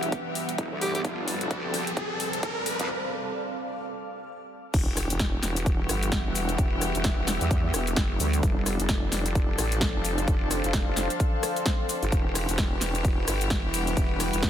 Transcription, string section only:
0.00 1.01 E3 medium
0.00 1.01 B3 medium
0.00 1.01 F#4 medium
0.00 1.01 G4 medium
1.04 2.87 F3 medium
1.04 2.87 C4 medium
1.04 2.87 D4 medium
1.04 2.87 A4 medium
4.74 8.39 E3 medium
4.74 8.39 B3 medium
4.74 8.39 F#4 medium
4.74 8.39 G4 medium
8.43 12.09 F3 medium
8.43 12.09 C4 medium
8.43 12.09 D4 medium
8.43 12.09 A4 medium
12.12 14.50 E3 medium
12.12 14.50 B3 medium
12.12 14.50 F#4 medium
12.12 14.50 G4 medium

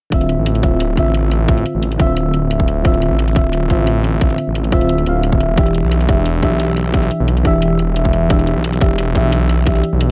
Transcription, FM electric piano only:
0.10 0.60 D3 medium
0.10 0.61 C4 medium
0.10 0.62 F4 medium
0.10 0.62 E5 medium
0.62 0.94 D3 medium
0.62 0.95 C4 medium
0.62 0.96 F4 medium
0.62 0.96 E5 medium
0.95 1.45 D3 medium
0.95 1.46 C4 medium
0.95 1.47 F4 medium
0.95 1.47 E5 medium
1.46 1.96 D3 medium
1.46 1.97 C4 medium
1.46 1.98 F4 medium
1.46 1.99 E5 medium
1.98 2.82 D3 medium
1.98 2.83 C4 medium
1.98 2.83 F4 medium
1.98 2.84 E5 loud
2.83 3.33 D3 medium
2.83 3.34 C4 medium
2.83 3.34 F4 medium
2.83 3.35 E5 medium
3.35 3.67 D3 medium
3.35 3.68 C4 medium
3.35 3.68 F4 medium
3.35 3.69 E5 medium
3.68 4.18 D3 medium
3.68 4.19 C4 medium
3.68 4.20 F4 medium
3.68 4.20 E5 medium
4.19 4.69 D3 medium
4.19 4.70 C4 medium
4.19 4.71 F4 medium
4.19 4.71 E5 medium
4.72 5.03 D3 medium
4.72 5.05 C4 medium
4.72 5.05 F4 medium
4.72 5.05 E5 loud
5.05 5.55 D3 medium
5.05 5.55 C4 medium
5.05 5.56 F4 medium
5.05 5.57 F5 medium
5.56 6.06 E3 medium
5.56 6.06 D4 medium
5.56 6.07 G4 medium
5.56 6.08 E5 medium
6.08 6.39 E3 medium
6.08 6.41 D4 medium
6.08 6.41 G4 medium
6.08 6.41 E5 medium
6.41 6.91 E3 medium
6.41 6.92 D4 medium
6.41 6.92 G4 medium
6.41 6.93 E5 medium
6.92 7.42 E3 medium
6.92 7.43 D4 medium
6.92 7.43 G4 medium
6.92 7.44 E5 medium
7.43 8.27 E3 medium
7.43 8.28 D4 medium
7.43 8.29 G4 medium
7.43 8.29 E5 loud
8.28 8.79 E3 medium
8.28 8.79 D4 medium
8.28 8.80 G4 medium
8.28 8.80 E5 medium
8.80 9.12 E3 medium
8.80 9.13 D4 medium
8.80 9.14 G4 medium
8.80 9.14 E5 medium
9.14 9.63 E3 medium
9.14 9.64 D4 medium
9.14 9.65 G4 medium
9.14 9.66 E5 medium
9.65 10.11 E3 medium
9.65 10.11 D4 medium
9.65 10.11 G4 medium
9.65 10.11 E5 medium

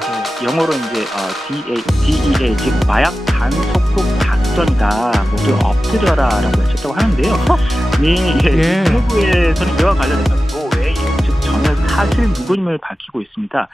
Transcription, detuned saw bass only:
1.89 2.10 G#1 medium
2.12 2.45 G#1 medium
2.47 2.79 G#1 medium
2.82 2.95 G#1 loud
3.28 3.49 G#1 loud
3.52 3.72 G#1 loud
3.75 3.96 G#1 loud
3.98 4.31 G#1 medium
4.33 4.65 G#1 medium
4.68 4.81 G#1 loud
5.14 5.35 G#1 medium
5.37 5.58 G#2 medium
5.61 5.82 B1 loud
5.84 6.17 B1 medium
6.19 6.51 B1 medium
6.54 6.67 B1 loud
7.00 7.21 B1 medium
7.24 7.44 B1 loud
7.47 7.68 B1 loud
7.70 8.03 B1 medium
8.05 8.37 B1 loud
8.40 8.53 B1 loud
8.86 9.07 B1 loud
9.10 9.31 B1 loud
9.33 9.54 C#2 medium
9.56 9.89 C#2 loud
9.91 10.23 C#2 loud
10.26 10.39 C#2 loud
10.72 10.93 C#2 medium
10.96 11.17 C#2 medium
11.19 11.40 C#2 medium
11.42 11.75 C#2 loud
11.77 12.10 C#2 medium
12.12 12.25 C#2 loud

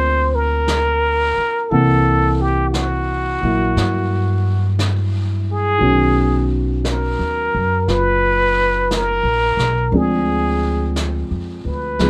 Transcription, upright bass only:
0.00 1.33 D2 medium
1.37 muted upright bass stroke soft
1.71 3.39 C2 medium
3.43 3.74 A#1 medium
3.76 5.77 G2 medium
5.81 7.14 B1 medium
7.19 7.51 D#2 medium
7.55 7.86 F#2 medium
7.88 9.20 F#1 medium
9.23 9.55 A#1 soft
9.57 9.89 B1 medium
9.92 11.25 D2 medium
11.31 11.62 F2 soft
11.65 11.96 D2 medium
12.00 12.10 C#2 medium

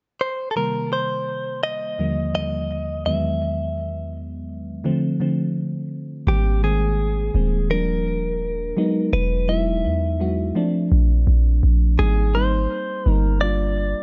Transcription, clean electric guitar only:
0.21 0.51 C5 medium
0.51 0.56 A4 medium
0.57 0.92 A#4 medium
0.93 1.63 C5 medium
1.63 2.34 D#5 medium
2.35 3.06 D#5 loud
3.06 5.87 E5 medium
6.28 6.63 G4 medium
6.64 7.70 G#4 medium
7.71 9.13 A#4 medium
9.13 9.50 B4 loud
9.49 10.87 E5 loud
11.99 12.35 G#4 medium
12.35 13.11 C5 medium
13.11 13.41 A#4 medium
13.41 14.03 D5 loud

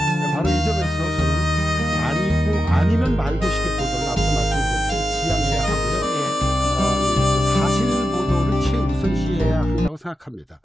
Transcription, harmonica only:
0.00 0.40 A5 loud
0.45 0.84 F5 medium
0.82 3.06 D#5 medium
3.42 3.82 D#5 medium
3.80 4.16 F5 medium
4.17 4.55 F5 loud
4.53 4.92 G5 loud
4.90 5.66 F5 loud
5.65 6.04 D#5 medium
6.02 9.02 D5 loud

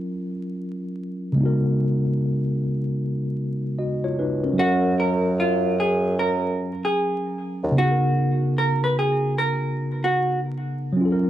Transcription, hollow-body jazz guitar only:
4.59 4.94 F#4 loud
5.00 5.34 A#4 medium
5.40 5.75 F4 medium
5.80 6.15 G#4 medium
6.19 6.79 A#4 medium
6.85 7.74 G#4 medium
7.78 8.54 F#4 loud
8.58 8.80 A#4 medium
8.84 8.96 B4 medium
8.99 9.34 G#4 medium
9.38 9.99 A#4 medium
10.04 10.39 F#4 medium

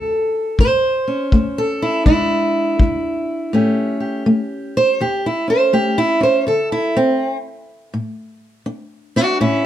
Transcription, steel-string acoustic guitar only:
0.00 0.54 D4 medium
0.00 0.57 F#4 soft
0.00 0.57 A4 soft
0.60 1.28 A2 medium
0.60 1.58 C5 medium
1.07 2.04 C#4 soft
1.32 2.01 A3 medium
1.58 2.07 A4 medium
1.82 2.05 E4 medium
2.06 2.74 E2 medium
2.06 2.79 G#3 soft
2.06 3.51 D4 medium
2.06 3.53 E4 medium
2.80 3.48 G#3 medium
3.53 4.21 A2 medium
3.53 4.26 A3 soft
3.53 5.46 C#4 soft
3.53 3.99 G4 soft
4.00 5.00 G4 soft
4.26 4.94 A3 medium
4.77 5.01 C5 loud
5.00 5.68 E2 medium
5.00 5.25 G4 medium
5.26 5.50 E4 medium
5.48 6.19 C#4 soft
5.48 5.74 C5 medium
5.73 6.41 A3 medium
5.73 5.98 G4 medium
5.98 6.22 E4 loud
6.21 6.43 C#4 soft
6.21 6.47 C5 medium
6.47 7.15 D3 medium
6.47 6.72 A4 medium
6.72 6.96 E4 medium
6.97 7.36 C4 medium
7.94 8.61 A2 medium
8.66 9.15 D4 medium
9.16 9.40 D4 medium
9.16 9.40 F#4 medium
9.41 9.65 A2 medium
9.41 9.64 C#4 medium
9.41 9.65 E4 medium

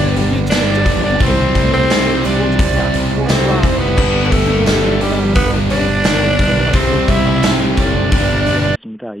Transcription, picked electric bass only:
0.00 0.14 G1 medium
0.17 0.49 G1 medium
0.52 0.83 G1 medium
0.86 1.18 G1 medium
1.21 1.52 C2 loud
1.55 1.87 C2 medium
1.90 2.22 C2 medium
2.25 2.57 C2 medium
2.60 2.91 C2 loud
2.94 3.26 C2 medium
3.29 3.60 C2 medium
3.63 3.95 F1 medium
3.98 4.30 G1 loud
4.32 4.64 G1 medium
4.67 4.99 G1 medium
5.02 5.33 G1 medium
5.36 5.68 G1 loud
5.70 6.02 G1 medium
6.05 6.37 G1 medium
6.39 6.71 B1 medium
6.74 7.06 C2 loud
7.08 7.40 C2 medium
7.44 7.75 C2 loud
7.78 8.09 F#1 medium
8.13 8.44 G1 loud
8.48 8.76 G1 medium

